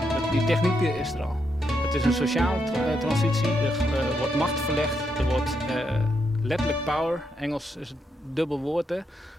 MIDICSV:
0, 0, Header, 1, 4, 480
1, 0, Start_track
1, 0, Tempo, 699301
1, 677, Time_signature, 4, 2, 24, 8
1, 6073, End_track
2, 0, Start_track
2, 0, Title_t, "Violin section"
2, 0, Program_c, 0, 48
2, 0, Note_on_c, 0, 76, 82
2, 440, Note_off_c, 0, 76, 0
2, 440, Note_on_c, 0, 78, 70
2, 679, Note_off_c, 0, 78, 0
2, 1164, Note_on_c, 0, 73, 80
2, 1385, Note_off_c, 0, 73, 0
2, 1404, Note_on_c, 0, 71, 75
2, 1642, Note_off_c, 0, 71, 0
2, 1647, Note_on_c, 0, 69, 78
2, 1867, Note_off_c, 0, 69, 0
2, 1884, Note_on_c, 0, 71, 74
2, 2122, Note_off_c, 0, 71, 0
2, 2128, Note_on_c, 0, 73, 84
2, 2364, Note_off_c, 0, 73, 0
2, 2366, Note_on_c, 0, 74, 89
2, 2586, Note_off_c, 0, 74, 0
2, 2595, Note_on_c, 0, 74, 96
2, 4010, Note_off_c, 0, 74, 0
2, 4529, Note_on_c, 0, 74, 96
2, 4748, Note_off_c, 0, 74, 0
2, 6073, End_track
3, 0, Start_track
3, 0, Title_t, "Oud"
3, 0, Program_c, 1, 24
3, 13, Note_on_c, 1, 64, 66
3, 61, Note_off_c, 1, 64, 0
3, 69, Note_on_c, 1, 64, 77
3, 117, Note_off_c, 1, 64, 0
3, 127, Note_on_c, 1, 64, 67
3, 156, Note_off_c, 1, 64, 0
3, 164, Note_on_c, 1, 64, 74
3, 213, Note_off_c, 1, 64, 0
3, 221, Note_on_c, 1, 64, 66
3, 266, Note_off_c, 1, 64, 0
3, 274, Note_on_c, 1, 64, 77
3, 315, Note_off_c, 1, 64, 0
3, 323, Note_on_c, 1, 64, 70
3, 374, Note_off_c, 1, 64, 0
3, 440, Note_on_c, 1, 66, 81
3, 662, Note_off_c, 1, 66, 0
3, 1111, Note_on_c, 1, 62, 66
3, 1156, Note_off_c, 1, 62, 0
3, 1159, Note_on_c, 1, 61, 91
3, 1382, Note_off_c, 1, 61, 0
3, 1399, Note_on_c, 1, 59, 87
3, 1633, Note_off_c, 1, 59, 0
3, 1635, Note_on_c, 1, 57, 83
3, 1882, Note_off_c, 1, 57, 0
3, 1885, Note_on_c, 1, 59, 86
3, 2129, Note_off_c, 1, 59, 0
3, 2131, Note_on_c, 1, 61, 92
3, 2361, Note_off_c, 1, 61, 0
3, 2363, Note_on_c, 1, 62, 100
3, 2600, Note_off_c, 1, 62, 0
3, 2608, Note_on_c, 1, 62, 91
3, 2653, Note_off_c, 1, 62, 0
3, 2663, Note_on_c, 1, 62, 63
3, 2706, Note_off_c, 1, 62, 0
3, 2714, Note_on_c, 1, 62, 72
3, 2751, Note_off_c, 1, 62, 0
3, 2760, Note_on_c, 1, 62, 63
3, 2805, Note_off_c, 1, 62, 0
3, 2821, Note_on_c, 1, 62, 68
3, 2861, Note_off_c, 1, 62, 0
3, 2869, Note_on_c, 1, 62, 59
3, 2901, Note_off_c, 1, 62, 0
3, 2909, Note_on_c, 1, 62, 69
3, 2958, Note_off_c, 1, 62, 0
3, 2972, Note_on_c, 1, 62, 55
3, 3009, Note_off_c, 1, 62, 0
3, 3018, Note_on_c, 1, 62, 61
3, 3058, Note_off_c, 1, 62, 0
3, 3066, Note_on_c, 1, 62, 53
3, 3113, Note_off_c, 1, 62, 0
3, 3130, Note_on_c, 1, 62, 64
3, 3171, Note_off_c, 1, 62, 0
3, 3178, Note_on_c, 1, 62, 52
3, 3219, Note_off_c, 1, 62, 0
3, 3227, Note_on_c, 1, 62, 63
3, 3267, Note_off_c, 1, 62, 0
3, 3275, Note_on_c, 1, 62, 54
3, 3314, Note_off_c, 1, 62, 0
3, 3322, Note_on_c, 1, 62, 63
3, 3371, Note_off_c, 1, 62, 0
3, 3379, Note_on_c, 1, 62, 54
3, 3420, Note_off_c, 1, 62, 0
3, 3429, Note_on_c, 1, 62, 59
3, 3475, Note_off_c, 1, 62, 0
3, 3483, Note_on_c, 1, 62, 52
3, 3529, Note_off_c, 1, 62, 0
3, 3541, Note_on_c, 1, 62, 63
3, 3577, Note_off_c, 1, 62, 0
3, 3585, Note_on_c, 1, 62, 56
3, 3631, Note_off_c, 1, 62, 0
3, 3640, Note_on_c, 1, 62, 66
3, 3684, Note_off_c, 1, 62, 0
3, 3695, Note_on_c, 1, 62, 61
3, 3738, Note_off_c, 1, 62, 0
3, 3749, Note_on_c, 1, 62, 69
3, 3786, Note_off_c, 1, 62, 0
3, 3795, Note_on_c, 1, 62, 61
3, 3837, Note_off_c, 1, 62, 0
3, 3845, Note_on_c, 1, 62, 71
3, 3890, Note_off_c, 1, 62, 0
3, 3902, Note_on_c, 1, 62, 61
3, 3945, Note_off_c, 1, 62, 0
3, 4520, Note_on_c, 1, 62, 77
3, 4743, Note_off_c, 1, 62, 0
3, 6073, End_track
4, 0, Start_track
4, 0, Title_t, "Upright bass"
4, 0, Program_c, 2, 32
4, 0, Note_on_c, 2, 38, 97
4, 95, Note_off_c, 2, 38, 0
4, 202, Note_on_c, 2, 33, 89
4, 579, Note_off_c, 2, 33, 0
4, 676, Note_on_c, 2, 38, 85
4, 1434, Note_off_c, 2, 38, 0
4, 1636, Note_on_c, 2, 38, 91
4, 2016, Note_off_c, 2, 38, 0
4, 2116, Note_on_c, 2, 33, 94
4, 2496, Note_off_c, 2, 33, 0
4, 2597, Note_on_c, 2, 38, 83
4, 3355, Note_off_c, 2, 38, 0
4, 3561, Note_on_c, 2, 38, 95
4, 3939, Note_off_c, 2, 38, 0
4, 4041, Note_on_c, 2, 33, 84
4, 4419, Note_off_c, 2, 33, 0
4, 4520, Note_on_c, 2, 38, 83
4, 4743, Note_off_c, 2, 38, 0
4, 6073, End_track
0, 0, End_of_file